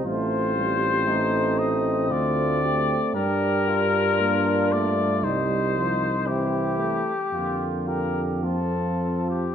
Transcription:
<<
  \new Staff \with { instrumentName = "Cornet" } { \time 3/4 \key g \minor \tempo 4 = 58 c''4. ees''8 d''4 | bes'4. d''8 c''4 | g'4. bes'16 r16 a'8. g'16 | }
  \new Staff \with { instrumentName = "Flugelhorn" } { \time 3/4 \key g \minor f'4 ees'4 f'8 g'8 | g'8 f'4. ees'4 | e'8. r16 f'8 g'8 f'4 | }
  \new Staff \with { instrumentName = "Euphonium" } { \time 3/4 \key g \minor c'2. | d'2 ees'4 | c'8 a8 bes4 c'4 | }
  \new Staff \with { instrumentName = "Euphonium" } { \clef bass \time 3/4 \key g \minor a8 g8 a4 a4 | g4 bes8 a8 g8 f8 | e8. r16 d4 f4 | }
  \new Staff \with { instrumentName = "Tuba" } { \clef bass \time 3/4 \key g \minor a,,2 d,4 | g,2 c,4~ | c,8. r16 f,2 | }
>>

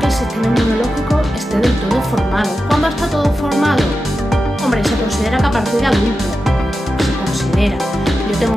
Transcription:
<<
  \new Staff \with { instrumentName = "Grand piano" } { \time 4/4 \key g \dorian \tempo 4 = 112 <e' g' c'' g''>2~ <e' g' c'' g''>8 r4 <e' g' c'' bes''>8 | <d' g' bes' g''>2~ <d' g' bes' g''>8 <d' g' bes' g''>4. | <d' g' bes' g''>2~ <d' g' bes' g''>8 <d' g' bes' g''>4. | <e' g' c'' g''>2~ <e' g' c'' g''>8 <e' g' c'' g''>4. | }
  \new Staff \with { instrumentName = "Analog synth pad" } { \time 4/4 \key g \dorian << { <e c' a'>1 | <d bes g'>1~ | <d bes g'>1 | <e c' g'>1 | } \\ { g1 | g1~ | g1~ | g1 | } >> }
  \new Staff \with { instrumentName = "Synth arpeggio sound" } { \time 4/4 \key g \dorian r1 | g16 d'16 g16 g'16 g16 bes'16 g16 d''16 g16 d'16 g16 g'16 g16 bes'16 g16 d''16 | g16 d'16 g16 g'16 g16 bes'16 g16 d''16 g16 d'16 g16 g'16 g16 bes'16 g16 d''16 | e16 c'16 e16 e'16 e16 g'16 e16 c''16 e16 c'16 e16 e'16 e16 g'16 e16 c''16 | }
  \new Staff \with { instrumentName = "Analog synth bass" } { \clef bass \time 4/4 \key g \dorian c,16 c,16 r16 c,16 g,,16 r16 g,,16 g,,16 c,16 c,16 r16 c,16 c,16 r16 c,16 c,16 | g,,16 g,,16 r16 g,,16 g,,16 r16 g,,16 g,,16 g,,16 g,,16 r16 g,16 g,,16 r16 g,,16 g,,16 | g,,16 g,,16 r16 g,,16 d,16 r16 d,16 d,16 g,,16 g,,16 r16 g,,16 g,,16 r16 g,,16 g,,16 | c,16 c,16 r16 c,16 c,16 r16 c,16 c,16 c,16 c,16 r16 g,,16 c,16 r16 c,16 c,16 | }
  \new DrumStaff \with { instrumentName = "Drums" } \drummode { \time 4/4 <hh bd>16 hh16 hh16 hh16 <hh bd sn>16 hh16 hh16 hh16 <hh bd>16 <hh sn>16 hh16 hh16 <hh bd sn>16 hh16 hh16 hh16 | <hh bd>8 hho16 hh16 <hh bd sn>8 hho16 hh16 <hh bd>16 hh16 hho16 hh16 <hh bd sn>16 hh16 hho16 hh16 | <hh bd>8 hho16 hh16 <hh bd sn>8 hho16 hh16 <hh bd>16 hho16 hho16 hh16 <hh bd sn>16 hh16 hho16 hh16 | <hh bd>8 hho16 hh16 <hh bd sn>8 hho16 hh16 <hh bd>16 hh16 hho16 hh16 <hh bd sn>16 hh16 hho16 hh16 | }
>>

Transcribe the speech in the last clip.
que el sistema inmunológico esté del todo formado. ¿Cuándo está todo formado? Hombre, se considera que a partir de adulto. Se considera. Yo tengo